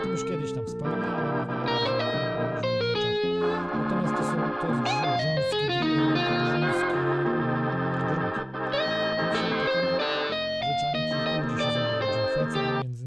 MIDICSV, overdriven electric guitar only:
0, 0, Header, 1, 2, 480
1, 0, Start_track
1, 0, Tempo, 641711
1, 25, Time_signature, 4, 2, 24, 8
1, 9589, End_track
2, 0, Start_track
2, 0, Title_t, "Overdriven electric guitar"
2, 0, Program_c, 0, 29
2, 0, Note_on_c, 0, 69, 94
2, 971, Note_off_c, 0, 69, 0
2, 1254, Note_on_c, 0, 70, 79
2, 1386, Note_off_c, 0, 70, 0
2, 1386, Note_on_c, 0, 72, 87
2, 1491, Note_off_c, 0, 72, 0
2, 1491, Note_on_c, 0, 75, 94
2, 1944, Note_off_c, 0, 75, 0
2, 1971, Note_on_c, 0, 72, 84
2, 2088, Note_off_c, 0, 72, 0
2, 2099, Note_on_c, 0, 70, 95
2, 2192, Note_off_c, 0, 70, 0
2, 2208, Note_on_c, 0, 68, 102
2, 2662, Note_off_c, 0, 68, 0
2, 3638, Note_on_c, 0, 80, 113
2, 3760, Note_off_c, 0, 80, 0
2, 3771, Note_on_c, 0, 77, 94
2, 3883, Note_off_c, 0, 77, 0
2, 3883, Note_on_c, 0, 75, 110
2, 4016, Note_off_c, 0, 75, 0
2, 4016, Note_on_c, 0, 72, 104
2, 4109, Note_off_c, 0, 72, 0
2, 4131, Note_on_c, 0, 68, 98
2, 4247, Note_off_c, 0, 68, 0
2, 4258, Note_on_c, 0, 65, 80
2, 4351, Note_off_c, 0, 65, 0
2, 4355, Note_on_c, 0, 63, 91
2, 4581, Note_off_c, 0, 63, 0
2, 4602, Note_on_c, 0, 65, 101
2, 5523, Note_off_c, 0, 65, 0
2, 6533, Note_on_c, 0, 75, 101
2, 6991, Note_on_c, 0, 69, 85
2, 7215, Note_off_c, 0, 75, 0
2, 7233, Note_off_c, 0, 69, 0
2, 7236, Note_on_c, 0, 72, 103
2, 7251, Note_off_c, 0, 72, 0
2, 7258, Note_on_c, 0, 72, 89
2, 7472, Note_off_c, 0, 72, 0
2, 7478, Note_on_c, 0, 74, 96
2, 7490, Note_on_c, 0, 69, 100
2, 7708, Note_off_c, 0, 69, 0
2, 7716, Note_off_c, 0, 74, 0
2, 7720, Note_on_c, 0, 75, 104
2, 7944, Note_off_c, 0, 75, 0
2, 7947, Note_on_c, 0, 77, 93
2, 8167, Note_off_c, 0, 77, 0
2, 8187, Note_on_c, 0, 75, 91
2, 8416, Note_off_c, 0, 75, 0
2, 8425, Note_on_c, 0, 75, 93
2, 8489, Note_off_c, 0, 75, 0
2, 8678, Note_on_c, 0, 74, 87
2, 8987, Note_off_c, 0, 74, 0
2, 8990, Note_on_c, 0, 72, 80
2, 9283, Note_off_c, 0, 72, 0
2, 9390, Note_on_c, 0, 67, 72
2, 9589, Note_off_c, 0, 67, 0
2, 9589, End_track
0, 0, End_of_file